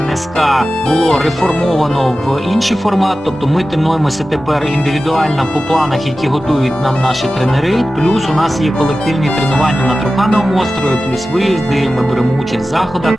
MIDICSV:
0, 0, Header, 1, 4, 480
1, 0, Start_track
1, 0, Key_signature, 0, "major"
1, 0, Tempo, 516351
1, 74, Time_signature, 4, 2, 24, 8
1, 1515, Tempo, 539568
1, 4875, Tempo, 516351
1, 7750, Key_signature, -1, "major"
1, 9195, Tempo, 542495
1, 11947, End_track
2, 0, Start_track
2, 0, Title_t, "Violin"
2, 0, Program_c, 0, 40
2, 327, Note_on_c, 0, 77, 66
2, 402, Note_off_c, 0, 77, 0
2, 557, Note_on_c, 0, 81, 64
2, 799, Note_on_c, 0, 79, 70
2, 813, Note_off_c, 0, 81, 0
2, 1028, Note_on_c, 0, 77, 62
2, 1042, Note_off_c, 0, 79, 0
2, 1266, Note_off_c, 0, 77, 0
2, 1272, Note_on_c, 0, 76, 55
2, 1512, Note_on_c, 0, 74, 57
2, 1526, Note_off_c, 0, 76, 0
2, 1744, Note_off_c, 0, 74, 0
2, 1750, Note_on_c, 0, 72, 46
2, 1990, Note_off_c, 0, 72, 0
2, 1997, Note_on_c, 0, 72, 52
2, 2487, Note_on_c, 0, 71, 39
2, 2501, Note_off_c, 0, 72, 0
2, 3449, Note_off_c, 0, 71, 0
2, 4167, Note_on_c, 0, 76, 56
2, 4404, Note_on_c, 0, 79, 51
2, 4417, Note_off_c, 0, 76, 0
2, 4646, Note_on_c, 0, 77, 57
2, 4659, Note_off_c, 0, 79, 0
2, 4872, Note_off_c, 0, 77, 0
2, 4877, Note_on_c, 0, 76, 52
2, 5347, Note_off_c, 0, 76, 0
2, 5351, Note_on_c, 0, 74, 45
2, 5581, Note_off_c, 0, 74, 0
2, 5586, Note_on_c, 0, 72, 46
2, 5661, Note_off_c, 0, 72, 0
2, 5826, Note_on_c, 0, 74, 56
2, 6313, Note_on_c, 0, 76, 59
2, 6327, Note_off_c, 0, 74, 0
2, 6550, Note_on_c, 0, 74, 66
2, 6564, Note_off_c, 0, 76, 0
2, 6791, Note_off_c, 0, 74, 0
2, 6796, Note_on_c, 0, 72, 50
2, 6871, Note_off_c, 0, 72, 0
2, 7017, Note_on_c, 0, 71, 60
2, 7091, Note_off_c, 0, 71, 0
2, 7262, Note_on_c, 0, 69, 59
2, 7504, Note_on_c, 0, 67, 51
2, 7518, Note_off_c, 0, 69, 0
2, 7746, Note_off_c, 0, 67, 0
2, 7982, Note_on_c, 0, 74, 68
2, 8204, Note_off_c, 0, 74, 0
2, 8220, Note_on_c, 0, 79, 68
2, 8295, Note_off_c, 0, 79, 0
2, 8456, Note_on_c, 0, 77, 77
2, 8694, Note_on_c, 0, 76, 67
2, 8708, Note_off_c, 0, 77, 0
2, 9182, Note_off_c, 0, 76, 0
2, 9188, Note_on_c, 0, 74, 56
2, 9259, Note_off_c, 0, 74, 0
2, 9428, Note_on_c, 0, 76, 57
2, 9499, Note_off_c, 0, 76, 0
2, 9665, Note_on_c, 0, 76, 67
2, 10149, Note_on_c, 0, 77, 48
2, 10162, Note_off_c, 0, 76, 0
2, 11118, Note_off_c, 0, 77, 0
2, 11835, Note_on_c, 0, 81, 54
2, 11906, Note_off_c, 0, 81, 0
2, 11947, End_track
3, 0, Start_track
3, 0, Title_t, "Grand piano"
3, 0, Program_c, 1, 0
3, 0, Control_c, 1, 64, 127
3, 0, Note_on_c, 1, 36, 48
3, 0, Note_on_c, 1, 60, 36
3, 0, Note_on_c, 1, 64, 35
3, 0, Note_on_c, 1, 67, 38
3, 75, Note_on_c, 1, 41, 52
3, 92, Control_c, 1, 64, 0
3, 94, Note_off_c, 1, 67, 0
3, 96, Note_off_c, 1, 36, 0
3, 99, Note_off_c, 1, 60, 0
3, 100, Note_off_c, 1, 64, 0
3, 226, Control_c, 1, 64, 127
3, 308, Note_off_c, 1, 41, 0
3, 318, Note_on_c, 1, 60, 33
3, 322, Note_on_c, 1, 65, 34
3, 324, Note_on_c, 1, 69, 36
3, 761, Note_off_c, 1, 60, 0
3, 762, Note_off_c, 1, 65, 0
3, 764, Note_off_c, 1, 69, 0
3, 795, Note_on_c, 1, 60, 40
3, 800, Note_on_c, 1, 65, 39
3, 803, Note_on_c, 1, 69, 39
3, 1009, Note_off_c, 1, 60, 0
3, 1011, Note_off_c, 1, 65, 0
3, 1013, Note_off_c, 1, 69, 0
3, 1034, Note_on_c, 1, 36, 37
3, 1265, Note_off_c, 1, 36, 0
3, 1277, Note_on_c, 1, 60, 33
3, 1283, Note_on_c, 1, 65, 33
3, 1283, Note_on_c, 1, 69, 34
3, 1721, Note_off_c, 1, 60, 0
3, 1724, Note_off_c, 1, 65, 0
3, 1724, Note_off_c, 1, 69, 0
3, 1756, Note_on_c, 1, 60, 29
3, 1757, Note_on_c, 1, 65, 26
3, 1763, Note_on_c, 1, 69, 31
3, 1973, Note_off_c, 1, 60, 0
3, 1974, Note_off_c, 1, 65, 0
3, 1978, Note_off_c, 1, 69, 0
3, 1998, Note_on_c, 1, 43, 42
3, 2017, Control_c, 1, 64, 0
3, 2181, Control_c, 1, 64, 127
3, 2234, Note_off_c, 1, 43, 0
3, 2237, Note_on_c, 1, 55, 27
3, 2239, Note_on_c, 1, 62, 25
3, 2245, Note_on_c, 1, 67, 26
3, 2686, Note_off_c, 1, 55, 0
3, 2687, Note_off_c, 1, 62, 0
3, 2690, Note_off_c, 1, 67, 0
3, 2719, Note_on_c, 1, 55, 24
3, 2725, Note_on_c, 1, 62, 26
3, 2726, Note_on_c, 1, 67, 27
3, 2939, Note_off_c, 1, 55, 0
3, 2942, Note_off_c, 1, 62, 0
3, 2943, Note_off_c, 1, 67, 0
3, 2965, Note_on_c, 1, 38, 29
3, 3200, Note_off_c, 1, 38, 0
3, 3205, Note_on_c, 1, 55, 22
3, 3209, Note_on_c, 1, 62, 25
3, 3211, Note_on_c, 1, 67, 26
3, 3653, Note_off_c, 1, 55, 0
3, 3655, Note_off_c, 1, 62, 0
3, 3656, Note_off_c, 1, 67, 0
3, 3684, Note_on_c, 1, 55, 24
3, 3688, Note_on_c, 1, 62, 25
3, 3689, Note_on_c, 1, 67, 26
3, 3904, Note_off_c, 1, 55, 0
3, 3907, Note_off_c, 1, 62, 0
3, 3907, Note_off_c, 1, 67, 0
3, 3935, Note_on_c, 1, 36, 40
3, 3947, Control_c, 1, 64, 0
3, 4085, Control_c, 1, 64, 127
3, 4165, Note_off_c, 1, 36, 0
3, 4173, Note_on_c, 1, 55, 27
3, 4177, Note_on_c, 1, 64, 26
3, 4183, Note_on_c, 1, 67, 31
3, 4607, Note_off_c, 1, 55, 0
3, 4609, Note_off_c, 1, 64, 0
3, 4612, Note_off_c, 1, 67, 0
3, 4640, Note_on_c, 1, 55, 31
3, 4643, Note_on_c, 1, 64, 30
3, 4647, Note_on_c, 1, 67, 36
3, 4851, Note_off_c, 1, 55, 0
3, 4852, Note_off_c, 1, 64, 0
3, 4854, Note_off_c, 1, 67, 0
3, 4872, Note_on_c, 1, 43, 34
3, 5107, Note_off_c, 1, 43, 0
3, 5113, Note_on_c, 1, 55, 27
3, 5116, Note_on_c, 1, 64, 30
3, 5123, Note_on_c, 1, 67, 33
3, 5559, Note_off_c, 1, 55, 0
3, 5560, Note_off_c, 1, 64, 0
3, 5564, Note_off_c, 1, 67, 0
3, 5588, Note_on_c, 1, 55, 31
3, 5591, Note_on_c, 1, 64, 28
3, 5595, Note_on_c, 1, 67, 35
3, 5809, Note_off_c, 1, 55, 0
3, 5811, Note_off_c, 1, 64, 0
3, 5812, Note_off_c, 1, 67, 0
3, 5833, Note_on_c, 1, 35, 44
3, 5856, Control_c, 1, 64, 0
3, 5992, Control_c, 1, 64, 127
3, 6068, Note_off_c, 1, 35, 0
3, 6075, Note_on_c, 1, 55, 30
3, 6080, Note_on_c, 1, 65, 31
3, 6083, Note_on_c, 1, 67, 30
3, 6522, Note_off_c, 1, 55, 0
3, 6524, Note_off_c, 1, 65, 0
3, 6526, Note_off_c, 1, 67, 0
3, 6556, Note_on_c, 1, 55, 34
3, 6561, Note_on_c, 1, 65, 37
3, 6565, Note_on_c, 1, 67, 40
3, 6773, Note_off_c, 1, 55, 0
3, 6776, Note_off_c, 1, 65, 0
3, 6778, Note_off_c, 1, 67, 0
3, 6801, Note_on_c, 1, 36, 47
3, 6818, Control_c, 1, 64, 0
3, 6991, Control_c, 1, 64, 127
3, 7029, Note_off_c, 1, 36, 0
3, 7037, Note_on_c, 1, 55, 35
3, 7042, Note_on_c, 1, 67, 37
3, 7043, Note_on_c, 1, 64, 36
3, 7475, Note_off_c, 1, 55, 0
3, 7478, Note_off_c, 1, 64, 0
3, 7478, Note_off_c, 1, 67, 0
3, 7508, Note_on_c, 1, 55, 36
3, 7514, Note_on_c, 1, 64, 35
3, 7514, Note_on_c, 1, 67, 39
3, 7724, Note_off_c, 1, 55, 0
3, 7727, Note_off_c, 1, 64, 0
3, 7727, Note_off_c, 1, 67, 0
3, 7746, Note_on_c, 1, 34, 49
3, 7765, Control_c, 1, 64, 0
3, 7925, Control_c, 1, 64, 127
3, 7977, Note_off_c, 1, 34, 0
3, 7984, Note_on_c, 1, 55, 36
3, 7989, Note_on_c, 1, 62, 40
3, 7991, Note_on_c, 1, 67, 38
3, 8424, Note_off_c, 1, 55, 0
3, 8426, Note_off_c, 1, 62, 0
3, 8428, Note_off_c, 1, 67, 0
3, 8468, Note_on_c, 1, 55, 40
3, 8469, Note_on_c, 1, 62, 42
3, 8472, Note_on_c, 1, 67, 49
3, 8681, Note_off_c, 1, 55, 0
3, 8682, Note_off_c, 1, 62, 0
3, 8684, Note_off_c, 1, 67, 0
3, 8704, Note_on_c, 1, 36, 58
3, 8720, Control_c, 1, 64, 0
3, 8892, Control_c, 1, 64, 127
3, 8939, Note_off_c, 1, 36, 0
3, 8949, Note_on_c, 1, 55, 38
3, 8953, Note_on_c, 1, 60, 37
3, 8955, Note_on_c, 1, 67, 42
3, 9397, Note_off_c, 1, 55, 0
3, 9399, Note_off_c, 1, 60, 0
3, 9400, Note_off_c, 1, 67, 0
3, 9426, Note_on_c, 1, 55, 31
3, 9431, Note_on_c, 1, 60, 35
3, 9434, Note_on_c, 1, 67, 35
3, 9642, Note_off_c, 1, 55, 0
3, 9645, Note_off_c, 1, 60, 0
3, 9647, Note_off_c, 1, 67, 0
3, 9667, Note_on_c, 1, 41, 42
3, 9687, Control_c, 1, 64, 0
3, 9816, Control_c, 1, 64, 127
3, 9900, Note_off_c, 1, 41, 0
3, 9911, Note_on_c, 1, 53, 27
3, 9914, Note_on_c, 1, 60, 28
3, 9920, Note_on_c, 1, 69, 34
3, 10360, Note_off_c, 1, 53, 0
3, 10362, Note_off_c, 1, 60, 0
3, 10364, Note_off_c, 1, 69, 0
3, 10395, Note_on_c, 1, 53, 28
3, 10400, Note_on_c, 1, 60, 30
3, 10402, Note_on_c, 1, 69, 31
3, 10614, Note_off_c, 1, 53, 0
3, 10616, Note_off_c, 1, 60, 0
3, 10617, Note_off_c, 1, 69, 0
3, 10637, Note_on_c, 1, 36, 36
3, 10871, Note_off_c, 1, 36, 0
3, 10880, Note_on_c, 1, 53, 28
3, 10883, Note_on_c, 1, 60, 25
3, 10889, Note_on_c, 1, 69, 29
3, 11325, Note_off_c, 1, 53, 0
3, 11327, Note_off_c, 1, 60, 0
3, 11329, Note_off_c, 1, 69, 0
3, 11359, Note_on_c, 1, 53, 25
3, 11362, Note_on_c, 1, 60, 27
3, 11363, Note_on_c, 1, 69, 25
3, 11575, Note_off_c, 1, 53, 0
3, 11576, Note_off_c, 1, 60, 0
3, 11577, Note_off_c, 1, 69, 0
3, 11596, Note_on_c, 1, 29, 42
3, 11596, Note_on_c, 1, 41, 46
3, 11618, Control_c, 1, 64, 0
3, 11773, Control_c, 1, 64, 127
3, 11827, Note_off_c, 1, 29, 0
3, 11827, Note_off_c, 1, 41, 0
3, 11830, Note_on_c, 1, 53, 34
3, 11834, Note_on_c, 1, 60, 31
3, 11840, Note_on_c, 1, 69, 33
3, 11947, Note_off_c, 1, 53, 0
3, 11947, Note_off_c, 1, 60, 0
3, 11947, Note_off_c, 1, 69, 0
3, 11947, End_track
4, 0, Start_track
4, 0, Title_t, "Cello"
4, 0, Program_c, 2, 42
4, 563, Note_on_c, 2, 57, 48
4, 915, Note_off_c, 2, 57, 0
4, 1519, Note_on_c, 2, 57, 47
4, 1875, Note_off_c, 2, 57, 0
4, 2484, Note_on_c, 2, 55, 33
4, 2843, Note_off_c, 2, 55, 0
4, 3445, Note_on_c, 2, 55, 36
4, 3807, Note_off_c, 2, 55, 0
4, 4402, Note_on_c, 2, 55, 36
4, 4753, Note_off_c, 2, 55, 0
4, 5347, Note_on_c, 2, 55, 41
4, 5710, Note_off_c, 2, 55, 0
4, 6315, Note_on_c, 2, 53, 39
4, 6675, Note_off_c, 2, 53, 0
4, 7274, Note_on_c, 2, 52, 54
4, 7628, Note_off_c, 2, 52, 0
4, 7752, Note_on_c, 2, 55, 42
4, 8191, Note_off_c, 2, 55, 0
4, 8222, Note_on_c, 2, 55, 49
4, 8692, Note_off_c, 2, 55, 0
4, 8699, Note_on_c, 2, 55, 55
4, 9665, Note_on_c, 2, 57, 41
4, 9678, Note_off_c, 2, 55, 0
4, 10145, Note_off_c, 2, 57, 0
4, 10151, Note_on_c, 2, 57, 43
4, 11392, Note_off_c, 2, 57, 0
4, 11818, Note_on_c, 2, 57, 64
4, 11947, Note_off_c, 2, 57, 0
4, 11947, End_track
0, 0, End_of_file